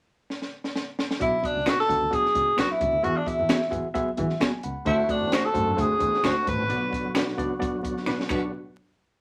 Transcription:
0.30 snare
0.42 snare
0.64 snare
0.76 snare
0.99 snare
1.11 snare
1.19 double bass B1, reed electric piano B2 B3 D4 F#4 D5, tenor saxophone E4, kick, closed hi-hat
1.42 reed electric piano B3 D4 F#4 D5, tenor saxophone D4, kick, closed hi-hat
1.55 double bass C#2
1.66 reed electric piano B3 D4 F#4 D5, clean electric guitar D4 F#4 B4, tenor saxophone F#4, finger snap, snare, closed hi-hat
1.80 tenor saxophone A4, snare
1.88 double bass D2, reed electric piano B3 D4 F#4 D5, kick, closed hi-hat
2.01 double bass D2
2.10 double bass B1, reed electric piano B3 D4 F#4 D5, tenor saxophone G#4, kick, closed hi-hat
2.25 snare
2.35 double bass C#2, reed electric piano B3 D4 F#4 D5, kick, closed hi-hat
2.56 double bass B1, reed electric piano B3 D4 F#4 D5, clean electric guitar D4 F#4 B4, tenor saxophone F#4, finger snap, snare, closed hi-hat
2.71 tenor saxophone E4
2.80 double bass C#2, reed electric piano B3 D4 F#4 D5, kick, closed hi-hat
2.92 double bass D2
3.03 double bass E2, reed electric piano E3 B3 F#4 G#4 E5, tenor saxophone F#4, closed hi-hat
3.16 tenor saxophone D4
3.26 reed electric piano B3 F#4 G#4 E5, tenor saxophone E4, kick, closed hi-hat
3.39 double bass E2
3.49 clean electric guitar B3 F#4 G#4, reed electric piano B3 F#4 G#4 E5, finger snap, snare, closed hi-hat
3.62 snare
3.71 double bass E2, reed electric piano B3 F#4 G#4 E5, kick, closed hi-hat
3.94 double bass B1, reed electric piano B3 F#4 G#4 E5, kick, closed hi-hat
4.17 double bass E3, reed electric piano B3 F#4 G#4 E5, kick, closed hi-hat
4.29 snare
4.40 double bass B1, clean electric guitar B3 F#4 G#4, reed electric piano G#5, finger snap, snare, closed hi-hat
4.63 double bass C#2, reed electric piano F#5 B5, closed hi-hat
4.85 double bass D2, reed electric piano D3 A3 D4 F#4 C5, tonewheel organ D3 A3 C4 F#4, tenor saxophone E4, kick, closed hi-hat
5.08 reed electric piano A3 D4 F#4 C5, tenor saxophone D4, kick, closed hi-hat
5.21 double bass E2
5.30 reed electric piano A3 D4 F#4 C5, clean electric guitar D4 F#4 C5, tenor saxophone F#4, finger snap, snare, closed hi-hat
5.45 tenor saxophone A4
5.53 double bass F#2, reed electric piano A3 D4 F#4 C5, kick, closed hi-hat
5.66 double bass F#2
5.72 tenor saxophone A4
5.77 double bass D2, reed electric piano A3 D4 F#4 C5, tenor saxophone G#4, kick, closed hi-hat
5.99 double bass E2, reed electric piano A3 D4 F#4 C5, kick, closed hi-hat
6.14 snare
6.23 double bass D2, reed electric piano A3 D4 F#4 C5, clean electric guitar D4 F#4 C5, tenor saxophone F#4, finger snap, snare, closed hi-hat
6.46 double bass G#1, reed electric piano A3 D4 F#4 C5, tenor saxophone B4, kick, closed hi-hat
6.58 double bass A1
6.69 double bass B1, reed electric piano B2 B3 D4 F#4 D5, tonewheel organ D3 F#3 B3, closed hi-hat
6.91 reed electric piano B3 D4 F#4 D5, kick, closed hi-hat
7.03 double bass B1
7.14 reed electric piano B3 D4 F#4 D5, clean electric guitar D4 F#4 B4, finger snap, snare, closed hi-hat
7.28 snare
7.38 double bass C#2, reed electric piano B3 D4 F#4 D5, kick, closed hi-hat
7.60 reed electric piano B3 D4 F#4 D5, kick, closed hi-hat
7.72 double bass B1
7.83 double bass B1, reed electric piano B3 D4 F#4 D5, kick, closed hi-hat
7.97 snare
8.06 double bass B2, reed electric piano B3 D4 F#4 D5, clean electric guitar D4 F#4 B4, finger snap, snare
8.20 snare
8.29 reed electric piano B1 B3 D4 F#4 D5, double bass B1, tonewheel organ D3 F#3 B3 F#4, clean electric guitar D4 F#4 B4, finger snap, kick, crash

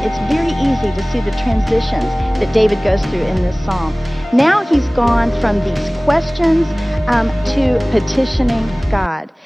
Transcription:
Already playing: detuned saw bass F1, upright piano A#3 C4 F4 G4, harp D#4 F4 C5, violin section D#4, vibraphone G5
0.15 harp F4, snare
0.30 harp D#4, snare, open hi-hat
0.49 harp F3, vibraphone G5, ride
0.65 snare, ride
0.84 ride
0.98 detuned saw bass F1, harp F4, ride
1.32 harp C5, vibraphone G5, ride
1.51 harp F4, kick
1.66 harp D#4, snare, ride
1.85 harp F3, vibraphone G5
1.99 upright piano A#3 C4 F4, ride
2.04 upright piano A#4
2.20 kick
2.31 upright piano A#3 C4, harp F4
2.35 upright piano F4, ride
2.40 upright piano G4
2.55 ride
2.69 harp C5, ride
2.88 detuned saw bass D#1, harp F4, kick
3.02 harp D#4, snare, ride
3.22 harp F3, snare
3.37 kick, ride
3.70 harp F4, ride
4.05 ride
4.24 harp F5
4.39 harp F4, snare, ride
4.71 detuned saw bass C2, upright piano A#3 C4 F4, ride
4.76 upright piano C5
4.92 detuned saw bass D#1, harp F4
5.03 upright piano G#3 C4, harp F4
5.07 detuned saw bass F1, violin section D#4, upright piano D#4, vibraphone D#5, kick, ride
5.12 upright piano G4
5.41 harp C5, vibraphone D#5, ride
5.61 harp F4, snare
5.75 harp D#4, snare, open hi-hat
5.95 harp F3, vibraphone D#5, ride
6.10 snare, ride
6.29 ride
6.44 detuned saw bass G#1, harp F4, ride
6.78 harp C5, vibraphone D#5, ride
6.97 harp F4, kick
7.12 harp D#4, snare, ride
7.31 harp F3, vibraphone D#5
7.44 upright piano G#3 C4 D#4, ride
7.49 upright piano G#4
7.66 kick
7.76 upright piano G#3 C4
7.80 upright piano D#4, harp F4, ride
7.85 upright piano G4
8.00 ride
8.15 harp C5, ride
8.34 detuned saw bass D#1, harp F4, kick
8.48 harp D#4, snare, ride
8.68 harp F3, snare
8.83 kick, ride

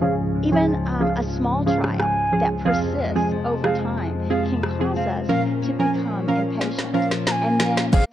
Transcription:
Already playing: nylon-string guitar F3 G#3
0.01 analog synth pad C#2 G#2 F3, nylon-string guitar C#3 C#4, synth stab F3 C#4 G#4, flute F5
0.35 nylon-string guitar G#3
0.52 synth stab F3 C#4 G#4, flute G#5
0.68 nylon-string guitar F3
1.00 synth stab F3 C#4 G#4, nylon-string guitar C#4, flute F5
1.34 nylon-string guitar G#3
1.66 synth stab F3 C#4 G#4, nylon-string guitar F3, flute F5
1.84 cross-stick
1.99 nylon-string guitar G#3, flute G#5, cross-stick
2.32 synth stab F3 C#4 G#4, nylon-string guitar C#4
2.65 nylon-string guitar F2 C4, analog synth pad F2 C3 G#3, synth stab F3 C4 G#4, flute F5
2.98 nylon-string guitar G#3
3.16 synth stab F3 C4 G#4, flute G#5
3.31 nylon-string guitar F3
3.64 synth stab F3 C4 G#4, nylon-string guitar C4, flute F5, cross-stick
3.97 nylon-string guitar G#3
4.30 synth stab F3 C4 G#4, nylon-string guitar F3, flute F5
4.63 nylon-string guitar G#3, cross-stick
4.80 synth stab F3 C4 G#4
4.96 nylon-string guitar C4, flute F5
5.29 analog synth pad A#2 F3 C#4, nylon-string guitar A#2 C#4, synth stab F3 C#4 A#4, flute F5
5.62 nylon-string guitar A#3
5.79 synth stab F3 C#4 A#4, flute G#5
5.95 nylon-string guitar F3
6.28 synth stab F3 C#4 A#4, nylon-string guitar C#4, flute F5
6.61 nylon-string guitar A#3, snare
6.79 snare
6.94 synth stab F3 C#4 A#4, nylon-string guitar F3, flute F5
7.11 snare
7.27 nylon-string guitar A#3, flute A#5, snare
7.32 flute G#5
7.59 synth stab F3 C#4 A#4, nylon-string guitar C#4, snare
7.77 snare
7.93 sub bass F1, nylon-string guitar F2, synth stab F3 C4 G#4, analog synth pad F3 C4 G#4, flute F5, kick, crash, shaker

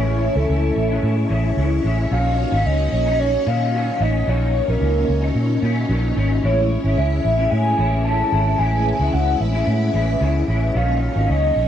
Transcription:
Already playing: fingered electric bass A1, clean electric guitar A2 E3 G#3 C#4 E4, string machine E3 C#4 E4 C#5 A5, soft synth lead C#5
0.35 fingered electric bass C#2, clean electric guitar C#4 E4, soft synth lead A4
0.50 fingered electric bass C#2
0.76 fingered electric bass A1
0.89 clean electric guitar G#3 C#4 E4
1.03 fingered electric bass A2
1.29 fingered electric bass A1, clean electric guitar E3 G#3 C#4 E4
1.56 fingered electric bass C#2, clean electric guitar E3 G#3 C#4 E4
1.83 fingered electric bass A1, clean electric guitar E3 G#3 C#4 E4
2.10 fingered electric bass A#1, clean electric guitar A#2 D#3 F#3 C#4 D#4, string machine A#3 D#4 F#4, soft synth lead F5
2.52 fingered electric bass G#1, clean electric guitar F#3 C#4 D#4
2.66 fingered electric bass C#2, soft synth lead D#5
2.92 fingered electric bass A#1
3.06 clean electric guitar F#3 C#4 D#4
3.19 soft synth lead C#5
3.46 fingered electric bass A#2, clean electric guitar D#3 F#3 C#4 D#4, soft synth lead F5
3.73 clean electric guitar D#3 F#3 C#4 D#4
4.00 fingered electric bass A1, clean electric guitar D#3 F#3 C#4 D#4, soft synth lead D#5
4.26 fingered electric bass A#1, clean electric guitar A#2 D#3 F#3 C#4 D#4, string machine F4, soft synth lead C#5
4.68 fingered electric bass A#1, clean electric guitar F#3 C#4 D#4, soft synth lead A#4
4.81 fingered electric bass C#2
5.08 fingered electric bass C#2
5.22 clean electric guitar F#3 C#4 D#4
5.35 fingered electric bass A#2
5.62 fingered electric bass A#2, clean electric guitar D#3 F#3 C#4 D#4
5.89 fingered electric bass A#1, clean electric guitar D#3 F#3 C#4 D#4
6.15 fingered electric bass G#1, clean electric guitar D#3 F#3 C#4 D#4
6.42 fingered electric bass A1, clean electric guitar A2 E3 G#3 C#4 E4, string machine G#3 E4 C#5, soft synth lead C#5
6.83 fingered electric bass G#1, clean electric guitar G#3 C#4 E4
6.97 fingered electric bass C#2, soft synth lead E5
7.25 fingered electric bass A1
7.37 clean electric guitar G#3 C#4 E4
7.51 fingered electric bass A2, soft synth lead G#5
7.77 fingered electric bass A1, clean electric guitar E3 G#3 C#4 E4
8.04 clean electric guitar E3 G#3 C#4 E4, soft synth lead A5
8.31 fingered electric bass G#1, clean electric guitar E3 G#3 C#4 E4
8.58 fingered electric bass A1, clean electric guitar A2 E3 G#3 C#4 E4, string machine B4, soft synth lead G#5
8.98 fingered electric bass C#2, clean electric guitar G#3 C#4 E4
9.13 fingered electric bass C#2, soft synth lead F#5
9.40 fingered electric bass A1, soft synth lead E5
9.52 clean electric guitar G#3 C#4 E4
9.67 fingered electric bass A2
9.93 fingered electric bass A1, clean electric guitar E3 G#3 C#4 E4
10.20 fingered electric bass C#2, clean electric guitar E3 G#3 C#4 E4
10.47 fingered electric bass A1, clean electric guitar E3 G#3 C#4 E4
10.74 fingered electric bass A#1, clean electric guitar A#2 D#3 F#3 C#4 D#4, string machine A#3 C#4 D#4 F#4 C#5, soft synth lead F5
11.15 fingered electric bass G#1, clean electric guitar F#3 C#4 D#4
11.29 fingered electric bass C#2, soft synth lead D#5
11.56 fingered electric bass A#1

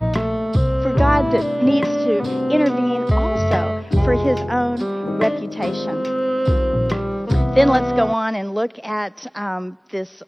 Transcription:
Already playing: double bass A#1, upright piano A#2 C3 D#3 F3 D5, tenor saxophone D#4
0.14 tenor saxophone A3, cross-stick, closed hi-hat
0.53 double bass C2, tenor saxophone C4, kick, tambourine, shaker
0.94 double bass A1, upright piano C3 G3 A3, kick, closed hi-hat
0.99 upright piano B3 E4, tenor saxophone E4
1.38 tenor saxophone D4, tambourine, shaker
1.65 upright piano C3 G3 A3
1.69 upright piano B3 D4
1.83 cross-stick, closed hi-hat
2.20 upright piano C3 G3, tenor saxophone B3
2.24 upright piano A3 F#4 B4, tenor saxophone C4, tambourine, shaker
2.66 tenor saxophone B3, closed hi-hat
3.07 tenor saxophone A3, kick, tambourine, shaker
3.36 double bass F#1
3.51 cross-stick, closed hi-hat
3.90 double bass F1, upright piano D#3 G#3 C4 G4, kick, tambourine, shaker
3.95 tenor saxophone G#3, upright piano F4
4.36 closed hi-hat
4.76 tenor saxophone G3, tambourine, shaker
5.03 upright piano D#3 G3 G#3
5.07 upright piano C4 D#4
5.21 tenor saxophone D4, cross-stick, closed hi-hat
5.59 upright piano D#3 G3 G#3 C4, tenor saxophone C4, tambourine, shaker
5.64 upright piano F4, cross-stick
6.05 closed hi-hat
6.45 upright piano D#3 F3 G3, kick, tambourine, shaker
6.49 upright piano C4 F4
6.74 double bass A#1
6.90 tenor saxophone G3, cross-stick, closed hi-hat
7.27 upright piano C3 E3, tenor saxophone A#3, tambourine, shaker
7.31 double bass C2, upright piano G3 B3 E4, tenor saxophone B3, kick
7.75 closed hi-hat

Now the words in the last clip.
for God that needs to intervene also for his own reputation. Then let's go on and look at um, this,